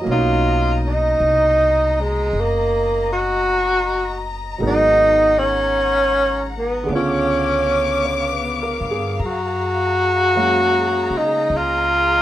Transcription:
0.00 4.57 F#3 soft
0.00 4.59 A#3 soft
0.00 4.56 D#5 medium
0.07 1.16 B1 medium
0.07 4.60 B2 soft
0.07 4.62 C#4 soft
0.07 6.85 A#5 medium
0.11 4.61 D#4 medium
0.11 0.79 F4 medium
0.87 2.02 D#4 medium
1.20 2.30 C2 medium
2.00 2.42 G#3 medium
2.33 4.56 F#1 medium
2.40 3.11 A#3 medium
3.12 4.19 F#4 loud
4.58 6.85 G#1 medium
4.58 6.88 F#3 soft
4.58 6.88 G#3 soft
4.58 6.89 B3 soft
4.58 6.90 A#4 soft
4.63 6.90 D#4 medium
4.63 5.40 D#4 loud
4.63 6.88 F#5 medium
5.39 6.51 C#4 loud
6.57 6.90 B3 medium
6.84 9.17 D3 medium
6.84 8.89 G#4 soft
6.89 8.76 C#2 medium
6.89 9.20 B3 soft
6.89 9.18 B3 medium
6.89 9.21 C#4 soft
6.89 11.46 F5 medium
6.89 9.18 D6 medium
6.95 8.79 C#4 medium
6.95 9.23 F4 medium
8.05 8.57 C#5 soft
8.33 8.81 B4 soft
8.62 8.98 A#4 soft
8.81 9.17 G2 medium
8.91 9.31 G#4 soft
9.19 11.06 F#2 medium
9.19 12.21 G#4 medium
9.19 12.21 A#5 medium
9.25 11.19 F#4 loud
10.35 12.21 F#3 soft
10.35 12.21 G#3 soft
10.35 12.21 A#3 soft
10.35 12.21 C#4 soft
10.35 12.21 F5 soft
11.10 11.47 C#3 medium
11.17 11.59 D#4 medium
11.50 12.21 C#2 medium
11.50 12.21 D#5 medium
11.57 12.21 F4 loud

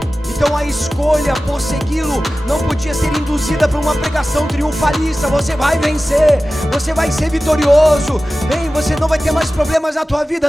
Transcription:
0.00 9.74 A3 medium
0.00 6.25 E4 medium
0.00 6.25 B4 medium
0.00 6.25 C5 medium
0.00 kick loud
0.00 closed hi-hat medium
0.13 closed hi-hat medium
0.24 0.33 A1 medium
0.24 open hi-hat loud
0.35 0.44 A1 medium
0.35 closed hi-hat medium
0.47 kick loud
0.47 clap loud
0.47 closed hi-hat medium
0.58 closed hi-hat medium
0.69 0.78 A1 medium
0.69 open hi-hat loud
0.80 0.89 E2 medium
0.80 closed hi-hat medium
0.91 kick loud
0.91 closed hi-hat medium
1.03 closed hi-hat medium
1.14 1.22 A1 medium
1.14 open hi-hat loud
1.25 1.34 A1 medium
1.25 closed hi-hat medium
1.25 mid tom medium
1.36 kick loud
1.36 clap loud
1.36 closed hi-hat medium
1.47 closed hi-hat medium
1.59 1.67 A1 medium
1.59 open hi-hat loud
1.70 1.78 A1 medium
1.70 closed hi-hat medium
1.70 mid tom medium
1.81 kick loud
1.81 closed hi-hat medium
1.92 closed hi-hat medium
2.03 2.12 A1 medium
2.03 open hi-hat loud
2.15 2.23 A1 medium
2.15 closed hi-hat medium
2.26 kick loud
2.26 clap loud
2.26 closed hi-hat medium
2.37 closed hi-hat medium
2.48 2.57 A1 medium
2.48 open hi-hat loud
2.59 2.68 E2 medium
2.59 closed hi-hat medium
2.70 kick loud
2.70 closed hi-hat medium
2.82 closed hi-hat medium
2.93 3.01 A1 medium
2.93 open hi-hat loud
3.04 3.13 A1 medium
3.04 closed hi-hat medium
3.04 mid tom medium
3.15 kick loud
3.15 clap loud
3.15 closed hi-hat medium
3.26 closed hi-hat medium
3.38 3.46 A1 medium
3.38 open hi-hat loud
3.49 3.57 A1 medium
3.49 closed hi-hat medium
3.49 mid tom medium
3.60 kick loud
3.60 closed hi-hat medium
3.71 closed hi-hat medium
3.82 3.91 A1 medium
3.82 open hi-hat loud
3.94 4.02 A1 medium
3.94 closed hi-hat medium
4.05 kick loud
4.05 clap loud
4.05 closed hi-hat medium
4.16 closed hi-hat medium
4.27 4.36 A1 medium
4.27 open hi-hat loud
4.38 4.47 E2 medium
4.38 closed hi-hat medium
4.50 kick loud
4.50 closed hi-hat medium
4.61 closed hi-hat medium
4.72 4.81 A1 medium
4.72 open hi-hat loud
4.83 4.92 A1 medium
4.83 closed hi-hat medium
4.83 mid tom medium
4.94 kick loud
4.94 clap loud
4.94 closed hi-hat medium
5.06 closed hi-hat medium
5.17 5.25 A1 loud
5.17 open hi-hat loud
5.28 5.37 A1 medium
5.28 closed hi-hat medium
5.28 mid tom medium
5.39 kick loud
5.39 closed hi-hat medium
5.50 clap soft
5.50 closed hi-hat medium
5.61 5.70 A1 medium
5.61 open hi-hat loud
5.73 5.81 E2 medium
5.73 closed hi-hat medium
5.84 kick loud
5.84 clap loud
5.84 closed hi-hat medium
5.95 closed hi-hat medium
6.06 6.15 G1 medium
6.06 open hi-hat loud
6.17 6.26 A1 medium
6.17 closed hi-hat medium
6.29 9.74 D3 medium
6.29 9.74 F#4 medium
6.29 9.74 D5 medium
6.29 kick loud
6.29 closed hi-hat medium
6.40 closed hi-hat medium
6.51 6.60 D2 medium
6.51 open hi-hat loud
6.62 6.71 D2 medium
6.62 closed hi-hat medium
6.62 mid tom medium
6.73 kick loud
6.73 clap loud
6.73 closed hi-hat medium
6.85 closed hi-hat medium
6.96 7.04 D2 medium
6.96 open hi-hat loud
7.07 7.16 D2 medium
7.07 closed hi-hat medium
7.07 mid tom medium
7.18 kick loud
7.18 closed hi-hat medium
7.29 closed hi-hat medium
7.41 7.49 D2 loud
7.41 open hi-hat loud
7.52 7.60 D2 medium
7.52 closed hi-hat medium
7.63 kick loud
7.63 clap loud
7.63 closed hi-hat medium
7.74 closed hi-hat medium
7.85 7.94 D2 medium
7.85 open hi-hat loud
7.97 8.05 A1 medium
7.97 closed hi-hat medium
8.08 kick loud
8.08 closed hi-hat medium
8.19 closed hi-hat medium
8.30 8.39 D2 medium
8.30 open hi-hat loud
8.41 8.50 D2 medium
8.41 closed hi-hat medium
8.41 mid tom medium
8.53 kick loud
8.53 clap loud
8.53 closed hi-hat medium
8.64 closed hi-hat medium
8.75 8.83 D2 medium
8.75 open hi-hat loud
8.86 8.95 D2 medium
8.86 closed hi-hat medium
8.86 mid tom medium
8.97 kick loud
8.97 closed hi-hat medium
9.09 closed hi-hat medium
9.20 9.28 D2 medium
9.20 open hi-hat loud
9.31 9.39 D2 medium
9.31 closed hi-hat medium
9.42 kick loud
9.42 clap loud
9.42 closed hi-hat medium
9.53 closed hi-hat medium
9.64 9.73 D2 medium
9.64 open hi-hat loud

